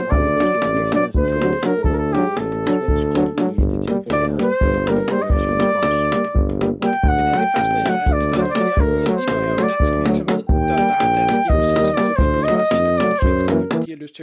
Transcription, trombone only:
0.43 F#3
0.95 F#3
1.43 F#3
1.64 F#3
2.16 F#3
2.68 F#3
3.17 F#3
3.40 F#3
3.89 G3
4.39 G3
4.90 G3
5.12 G3
5.61 G3
6.13 G3
6.60 G3
6.81 G3
7.34 F#3
7.86 F#3
8.37 F#3
8.59 F#3
9.08 F#3
9.58 F#3
10.07 F#3
10.27 F#3
10.78 G3
11.30 G3
11.81 G3
11.98 G3
12.50 F#3
13.01 F#3
13.50 E3
13.72 E3

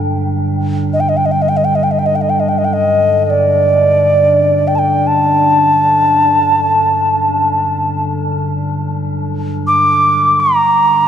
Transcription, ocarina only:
0.93 D#5
1.00 G5
1.09 D#5
1.17 G5
1.26 D#5
1.32 G5
1.42 D#5
1.49 G5
1.57 D#5
1.65 G5
1.75 D#5
1.83 G5
1.91 D#5
1.99 G5
2.06 D#5
2.16 G5
2.21 D#5
2.30 G5
2.40 D#5
2.49 G5
2.58 D#5
2.65 G5
2.73 D#5
3.25 D#5
3.30 D5
4.68 G5
4.75 G5 A5
5.07 A5
9.67 D6
10.40 A#5

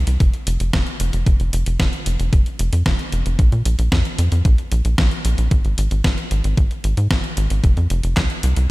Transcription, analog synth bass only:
0.07 C2
0.20 F1
0.47 F1
0.60 F1
0.73 F1
1.00 F1
1.13 F1
1.26 F1
1.40 F1
1.53 F1
1.67 F1
1.80 F1
2.06 F1
2.20 F1
2.33 F1
2.59 F1
2.73 F2
2.86 F1
3.12 F1
3.26 F1
3.39 A#1
3.52 A#2
3.65 A#1
3.79 A#1
3.92 F2
4.19 F2
4.32 F2
4.45 A#1
4.72 A#1
4.85 A#1
4.98 A#1
5.25 A#1
5.38 A#1
5.51 G#1
5.65 G#1
5.78 G#1
5.91 G#1
6.04 G#1
6.31 G#1
6.44 G#1
6.57 G#1
6.84 G#1
6.97 G#2
7.11 G#1
7.37 G#1
7.51 G#1
7.64 F1
7.77 F2
7.90 F1
8.04 F1
8.17 C2
8.43 C2
8.57 C2

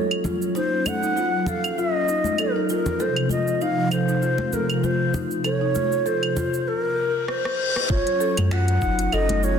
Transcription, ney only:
Already playing: C#5
0.56 C5
0.87 F#5
1.48 F5
1.79 D#5
2.40 A#4
2.71 A#4
3.01 C5
3.31 D#5
3.61 F5
3.92 C5
4.53 A#4
4.84 C5
5.45 C#5
6.06 C5
6.67 A#4
7.28 C5
7.90 C#5
8.52 F#5
9.13 D#5
9.44 C#5

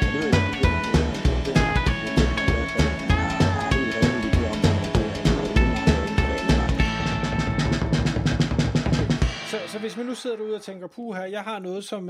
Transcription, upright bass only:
0.02 G#2
0.21 muted upright bass stroke
0.32 F#2
0.52 muted upright bass stroke
0.64 E2
0.83 muted upright bass stroke
0.94 D2
1.14 muted upright bass stroke
1.25 B1
1.45 muted upright bass stroke
1.56 G#1
1.76 muted upright bass stroke
1.87 A1
2.06 muted upright bass stroke
2.17 B1
2.37 muted upright bass stroke
2.48 C#2
2.67 muted upright bass stroke
2.78 D2
2.98 muted upright bass stroke
3.10 E2
3.30 muted upright bass stroke
3.41 F#2
3.60 muted upright bass stroke
3.72 G#2
3.91 muted upright bass stroke
4.03 A2
4.22 muted upright bass stroke
4.33 E2
4.53 muted upright bass stroke
4.64 F#2
4.84 muted upright bass stroke
4.95 G#2
5.15 muted upright bass stroke
5.25 G#1
5.45 muted upright bass stroke
5.56 A1
5.76 muted upright bass stroke
5.87 D2
6.18 C#2
6.38 muted upright bass stroke
6.49 B1
6.69 muted upright bass stroke
6.80 A1

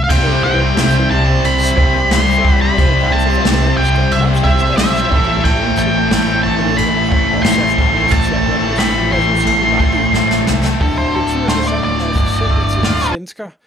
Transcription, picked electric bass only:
0.10 C2
0.44 C2
0.77 C2
1.11 C2
1.44 C2
1.78 C2
2.11 C2
2.45 C2
2.78 C2
3.12 C2
3.45 C2
3.79 C2
4.12 C2
4.45 C2
4.79 B1
5.12 A1
5.45 A1
5.78 A1
6.12 A1
6.46 A1
6.79 A1
7.12 A1
7.45 A1
7.78 A1
8.12 A1
8.47 A1
8.80 A1
9.13 A1
9.47 A1
9.80 A1
10.13 A1
10.46 C2
10.81 D1
11.14 D1
11.48 D1
11.82 D1
12.16 G1
12.83 D1

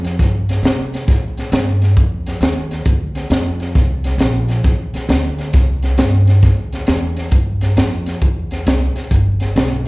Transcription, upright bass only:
Already playing: F2
0.19 G2
0.63 C3
1.08 A2
1.52 G2
1.97 F2
2.41 D#2
2.86 D2
3.30 F2
3.75 C2
4.18 A#1
4.65 A1
4.93 muted upright bass stroke
5.09 D2
5.54 C2
5.98 G2
6.43 D2
6.88 E2
7.32 G2
7.77 F2
8.22 E2
8.67 C2
8.95 muted upright bass stroke
9.12 G1
9.56 B1

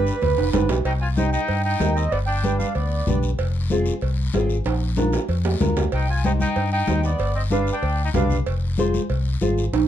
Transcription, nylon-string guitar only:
Already playing: D4 G4 B4
0.54 D4 G4 B4
1.17 D#4 G4 C5
1.80 D#4 G4 A#4
2.43 D4 G4 B4
3.07 D4 G4 B4
3.71 C4 F4 G#4
4.34 C4 F4 G#4
4.97 D4 F4 A#4
5.60 D4 F4 A#4
6.24 D#4 G4 C5
6.88 D#4 G4 C5
7.51 D4 G4 B4
8.14 D4 G4 B4
8.78 F4 G#4 C5
9.41 F4 G#4 C5

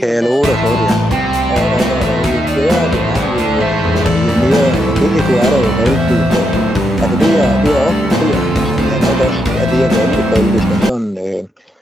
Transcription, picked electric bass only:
0.44 A1
0.88 A1
1.11 C2
1.56 A1
1.80 C2
2.02 A1
2.24 D#2
2.69 E2
2.93 A1
3.16 G1
3.37 D2
3.61 A1
4.06 A1
4.28 D2
4.50 E2
4.74 C2
4.96 A1
5.41 C2
5.86 E2
6.30 F2
6.53 A2
6.75 G2
6.98 F2
7.22 G2
7.44 C2
7.66 D2
7.89 G2
8.12 A2
8.33 F2
8.56 D2
9.00 B1
9.46 A1
9.90 F2
10.13 A2
10.36 G2
10.58 F2
10.80 G2

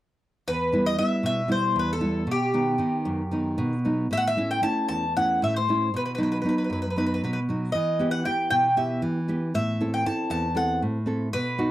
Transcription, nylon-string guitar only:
0.47 E2
0.72 G3 B3 E4
0.99 G3 B3 E4
1.23 B2
1.48 G3 B3 E4
1.76 E2
2.00 G3 B3 E4
2.27 B2
2.54 D#3 B3 D#4
2.78 D#3 B3 D#4
3.05 F#2
3.31 D#3 B3 D#4
3.58 B2
3.85 F#3 B3 D#4
4.11 A2
4.37 A3 C#4 E4
4.62 A3 C#4 E4
4.88 E2
5.17 A3 C#4 E4
5.42 A2
5.68 A3 C#4 E4
5.94 B2
6.18 F#3 B3 D#4
6.43 F#3 B3 D#4
6.70 F#2
6.96 F#3 B3 D#4
7.24 B2
7.49 F#3 B3 D#4
7.75 E3
7.99 B3 E4 G4
8.26 B3 E4 G4
8.51 B2
8.76 B3 E4 G4
9.02 E3
9.28 B3 E4 G4
9.54 A2
9.80 C4 E4 A4
10.05 C4 E4 A4
10.30 E2
10.55 C4 E4 A4
10.82 A2
11.06 C4 E4 A4
11.34 B2
11.58 B3 D#4 F#4

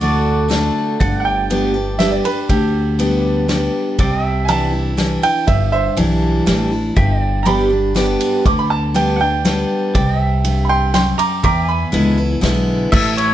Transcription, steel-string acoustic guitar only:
0.00 D3 A3 D4 F#4
0.49 D3 A3 D4 F#4
1.00 G2
1.50 G3 B3 D4 G4
1.74 D4 G4
1.99 G3 B3 D4 G4
2.24 D4 G4
2.50 D3
2.99 G3 B3 D4 G4
3.48 G3 B3 D4 G4
3.99 C3
4.48 E3 G3 D4 E4
4.72 D4 E4
4.97 E3 G3 D4 E4
5.22 D4 E4
5.47 G2
5.97 E3 G3 D4 E4
6.46 E3 G3 D4 E4
6.71 D4 E4
6.96 G2
7.45 G3 B3 D4 G4
7.70 D4 G4
7.95 G3 B3 D4 G4
8.46 D3
8.94 G3 B3 D4 G4
9.20 D4 G4
9.45 G3 B3 D4 G4
10.45 G2
10.94 F#2
11.44 E2
11.92 D3 G#3 B3 E4
12.17 B3 E4
12.41 D3 G#3 B3 E4
12.92 A2

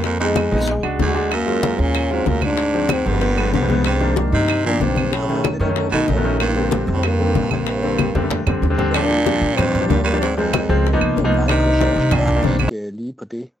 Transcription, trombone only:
0.05 A#3
0.20 G#3
1.02 G#3
1.34 A#3
1.80 C#4
2.13 C4
2.28 A#3
2.45 D4
2.93 C4
3.08 B3
3.54 B3
3.86 C4
4.32 D#4
4.66 D4
4.83 C4
5.13 C#4
5.93 D#4
6.10 A3
6.40 A#3
6.95 C4
7.05 A#3
7.53 A#3
8.94 D4
9.56 C4
9.89 A#3
10.05 A#3
10.21 C4
10.37 G#3
11.50 D#4
12.14 D4
12.45 C4
12.61 C4

